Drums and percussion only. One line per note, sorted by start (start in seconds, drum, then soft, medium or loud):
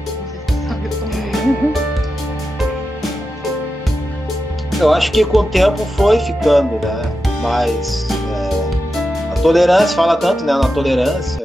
0.06 closed hi-hat medium
0.48 kick loud
0.48 closed hi-hat medium
0.91 closed hi-hat medium
1.12 closed hi-hat soft
1.33 snare medium
1.33 closed hi-hat medium
1.76 closed hi-hat medium
1.97 kick medium
2.18 closed hi-hat medium
2.39 snare soft
2.39 closed hi-hat soft
2.60 kick medium
2.60 closed hi-hat medium
3.03 snare loud
3.03 closed hi-hat medium
3.45 closed hi-hat medium
3.87 kick loud
3.87 closed hi-hat medium
4.30 closed hi-hat medium
4.72 snare medium
4.72 closed hi-hat medium
5.13 closed hi-hat medium
5.35 kick medium
5.56 kick medium
5.56 closed hi-hat medium
5.77 snare soft
5.77 closed hi-hat soft
5.98 kick medium
5.98 closed hi-hat medium
6.42 snare soft
6.83 mid tom medium
7.04 floor tom medium
7.25 kick loud
7.25 crash medium
7.67 closed hi-hat medium
7.88 closed hi-hat soft
8.09 snare medium
8.09 closed hi-hat medium
8.51 closed hi-hat medium
8.72 kick medium
8.93 closed hi-hat medium
9.15 snare soft
9.15 closed hi-hat soft
9.36 kick medium
9.36 closed hi-hat medium
9.79 snare loud
9.79 closed hi-hat medium
10.21 closed hi-hat medium
10.63 kick loud
10.63 closed hi-hat medium
11.05 closed hi-hat medium